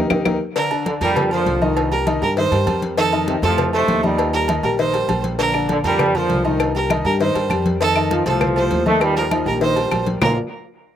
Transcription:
0.10 upright bass D#2, grand piano D#4 G4 A#4, cowbell, high conga, high timbale, claves
0.25 upright bass D#2, grand piano D#4 G4 A#4, cowbell, high conga, high timbale, claves
0.56 grand piano D3 D4 D5, fiddle A#4, cowbell, high conga, low agogo
0.71 grand piano D3 D4 D5, high conga, low agogo
0.86 trombone section D3, cowbell, high conga, low agogo
1.01 upright bass F2, trombone section A#2 D3 G3, grand piano F3 F4 A#4, fiddle A#4, cowbell, high conga, low agogo
1.16 cowbell, high conga, low conga, low agogo
1.31 trombone section A#2 D3 F3, grand piano F3 F4 A#4, fiddle C5, high conga, low agogo
1.46 upright bass C2, cowbell, high conga
1.61 trombone section G2 A#2 D#3, grand piano D#3 D#4 D#5, high conga, low agogo
1.77 cowbell, high conga, low agogo
1.92 grand piano G3 G4 A#4, fiddle A#4, high conga, low agogo
2.07 grand piano D#3 D#4 D#5, cowbell, high conga, low agogo
2.22 upright bass G2, grand piano G3 G4 A#4, fiddle A#4, high conga, low agogo
2.37 grand piano D#3 D#4 D#5, fiddle C5, cowbell, high conga
2.51 upright bass G2, grand piano G3 G4 A#4, cowbell, high conga, low agogo
2.67 upright bass F2, grand piano G3 G4 A#4, cowbell, high conga, low agogo
2.82 cowbell, high conga
2.97 grand piano D#3 D#4 D#5, fiddle A4, cowbell, high conga, low agogo
3.12 grand piano D#3 D#4 D#5, low agogo
3.28 trombone section C3, cowbell, high conga, low agogo
3.42 upright bass F2, trombone section A2 C3 F3, grand piano A3 A4 C5, fiddle A4, cowbell, high conga, low agogo
3.58 cowbell, high conga, low conga, low agogo
3.73 trombone section C3 D#3 A3, grand piano A3 A4 C5, fiddle C5, high conga, low agogo
3.88 upright bass D#2, cowbell, high conga
4.03 trombone section A#2 D#3 G3, grand piano D#3 D#4 D#5, high conga, low agogo
4.18 cowbell, low agogo
4.33 grand piano G3 G4 A#4, fiddle A#4, high conga, low agogo
4.48 grand piano D#3 D#4 D#5, cowbell, high conga, low agogo
4.63 upright bass A#1, grand piano G3 G4 A#4, fiddle A#4, high conga, low agogo
4.79 grand piano D#3 D#4 D#5, fiddle C5, cowbell, high conga
4.93 grand piano G3 G4 A#4, cowbell, high conga, low agogo
5.08 upright bass A#1, grand piano G3 G4 A#4, cowbell, high conga, low agogo
5.24 cowbell, high conga
5.39 grand piano D3 D4 D5, fiddle A#4, cowbell, low agogo
5.54 grand piano D3 D4 D5, high conga, low agogo, claves
5.69 trombone section D3, cowbell, high conga, low agogo
5.84 upright bass F2, trombone section A#2 D3 G3, grand piano F3 F4 A#4, fiddle A#4, cowbell, high conga, low agogo
5.99 cowbell, high conga, low conga, low agogo, claves
6.15 trombone section A#2 D3 F3, grand piano F3 F4 A#4, fiddle C5, high conga, low conga, low agogo
6.29 upright bass C2, cowbell, high conga
6.45 trombone section G2 A#2 D#3, grand piano D#3 D#4 D#5, high conga, low agogo
6.60 cowbell, low agogo, claves
6.75 grand piano G3 G4 A#4, fiddle A#4, high conga, low agogo
6.90 grand piano D#3 D#4 D#5, cowbell, high conga, low agogo, claves
7.04 upright bass G2, grand piano G3 G4 A#4, fiddle A#4, high conga, low agogo
7.20 grand piano D#3 D#4 D#5, fiddle C5, cowbell, high conga
7.35 upright bass G2, grand piano G3 G4 A#4, cowbell, high conga, low agogo
7.49 upright bass F2, grand piano G3 G4 A#4, cowbell, high conga, low agogo, claves
7.66 cowbell, high conga
7.81 grand piano D#3 D#4 D#5, fiddle A4, cowbell, high conga, low agogo
7.96 grand piano D#3 D#4 D#5, high conga, low agogo, claves
8.11 trombone section F3, cowbell, high conga, low agogo
8.26 upright bass C2, trombone section A2 C3 F3, grand piano A3 A4 C5, fiddle A4, cowbell, high conga, low agogo
8.41 cowbell, high conga, low conga, low agogo, claves
8.56 grand piano A3 A4 C5, fiddle C5, high conga, low agogo
8.70 upright bass D#2, cowbell, high conga
8.86 grand piano D#3 D#4 D#5, trombone section A3, high conga, low agogo
9.01 trombone section A#2 D#3 G3, cowbell, low agogo, claves
9.16 trombone section F3, grand piano G3 G4 A#4, fiddle A#4, high conga, low agogo
9.31 grand piano D#3 D#4 D#5, trombone section F3, cowbell, high conga, low agogo, claves
9.46 upright bass A#1, trombone section G2 A#2 D#3, grand piano G3 G4 A#4, fiddle A#4, high conga, low agogo
9.61 grand piano D#3 D#4 D#5, fiddle C5, cowbell, high conga
9.76 grand piano G3 G4 A#4, cowbell, high conga, low agogo
9.91 upright bass A#1, grand piano G3 G4 A#4, cowbell, high conga, low timbale, low agogo, claves
10.06 cowbell, high conga
10.21 upright bass A#1, trombone section A#2, grand piano A#3 F4 A#4 D5 F5 A#5, fiddle A#4, low bongo, low conga, low timbale, claves

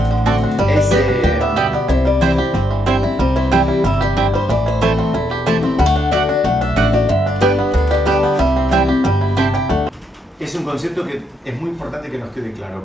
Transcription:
Already playing: upright bass A1, steel-string acoustic guitar A2 F#5, five-string banjo C4 D4
0.11 five-string banjo D3
0.26 steel-string acoustic guitar D3 A3 C4 F#4, mandolin C4 F#4 D5 A5, five-string banjo C4
0.44 five-string banjo D4
0.59 upright bass G1, steel-string acoustic guitar G2 D5, five-string banjo G3
0.76 five-string banjo D4, steel-string acoustic guitar D5
0.91 steel-string acoustic guitar G3 B3 D4 G4 B4, mandolin B3 G4 D5 G5, five-string banjo G4
1.08 five-string banjo D4, steel-string acoustic guitar D4 G4
1.23 upright bass D2, steel-string acoustic guitar A2 G5, five-string banjo G4
1.41 five-string banjo B3, steel-string acoustic guitar E5
1.56 steel-string acoustic guitar B2, mandolin B3 G4 D5 G5, five-string banjo G4
1.73 five-string banjo B3, steel-string acoustic guitar D5
1.88 upright bass C2, steel-string acoustic guitar C3 C5, five-string banjo E4
2.05 five-string banjo G3, steel-string acoustic guitar D5
2.21 steel-string acoustic guitar E3 G3 C4 E4 C5, mandolin C4 E4 C5 G5, five-string banjo E4
2.38 steel-string acoustic guitar C4 E4, five-string banjo G4
2.54 upright bass G1, steel-string acoustic guitar G2, five-string banjo C4
2.71 five-string banjo E3
2.86 steel-string acoustic guitar E3 G3 C4 E4, mandolin C4 E4 C5 G5, five-string banjo C4
3.03 steel-string acoustic guitar C4 E4, five-string banjo E4
3.19 upright bass C2, steel-string acoustic guitar C3 C5, five-string banjo G3
3.36 five-string banjo E4, steel-string acoustic guitar C5
3.51 steel-string acoustic guitar E3 G3 C4 E4 G4, five-string banjo G3, mandolin C4 E4 C5 G5
3.68 five-string banjo E4
3.84 upright bass G1, steel-string acoustic guitar C3 E5, five-string banjo G3
4.01 five-string banjo G4, steel-string acoustic guitar D5
4.17 steel-string acoustic guitar G2, mandolin C4 E4 C5 G5, five-string banjo E4
4.34 five-string banjo G3, steel-string acoustic guitar C5
4.49 upright bass A1, steel-string acoustic guitar A2 D5, five-string banjo E3
4.66 five-string banjo E4, steel-string acoustic guitar C5
4.81 steel-string acoustic guitar E3 A3 C4 E4 A4, mandolin A3 E4 C5 A5, five-string banjo A3
4.99 five-string banjo C4
5.14 upright bass E1, steel-string acoustic guitar E2, five-string banjo E4
5.31 five-string banjo G4
5.46 steel-string acoustic guitar E3 A3 C4 E4, mandolin A3 E4 C5 A5, five-string banjo A3
5.63 five-string banjo C4, steel-string acoustic guitar C4 E4
5.78 upright bass D2, steel-string acoustic guitar D3 F#5, five-string banjo G3
5.86 five-string banjo A3
5.96 five-string banjo D4, steel-string acoustic guitar F#5
6.11 steel-string acoustic guitar D3 A3 D4 F#4 D5, mandolin A3 F#4 D5 F#5, five-string banjo A3
6.29 five-string banjo D4, steel-string acoustic guitar D4 F#4
6.44 upright bass B1, steel-string acoustic guitar A2 F#5, five-string banjo A3
6.61 five-string banjo D4, steel-string acoustic guitar E5
6.76 upright bass A1, steel-string acoustic guitar D3 A3 D4 F#4, mandolin A3 F#4 D5 F#5, five-string banjo D4
6.93 five-string banjo A3, steel-string acoustic guitar D4 F#4 D5
7.09 upright bass G1, steel-string acoustic guitar G2 E5, five-string banjo D3
7.26 five-string banjo D4, steel-string acoustic guitar D5
7.41 steel-string acoustic guitar G3 B3 D4 G4 B4, five-string banjo G3, mandolin B3 G4 D5 G5
7.58 five-string banjo B3, steel-string acoustic guitar D4 G4
7.74 upright bass D2, steel-string acoustic guitar D3, five-string banjo D4
7.91 five-string banjo G4, steel-string acoustic guitar D5
8.06 steel-string acoustic guitar G3 B3 D4 G4 A5, five-string banjo G3, mandolin B3 G4 D5 G5
8.23 five-string banjo B3, steel-string acoustic guitar G5
8.39 upright bass C2, steel-string acoustic guitar C3 E5, five-string banjo G3
8.56 five-string banjo C4
8.71 steel-string acoustic guitar E3 G3 C4 E4 G5, mandolin C4 E4 C5 G5, five-string banjo E4
8.88 steel-string acoustic guitar C4 E4, five-string banjo G4
9.04 upright bass G1, steel-string acoustic guitar B2 G5, five-string banjo G3
9.21 five-string banjo E4
9.37 steel-string acoustic guitar C3 A5, mandolin C4 E4 C5 G5, five-string banjo G4
9.54 five-string banjo E4, steel-string acoustic guitar G5
9.69 upright bass D2, steel-string acoustic guitar D3 F#5, five-string banjo A3

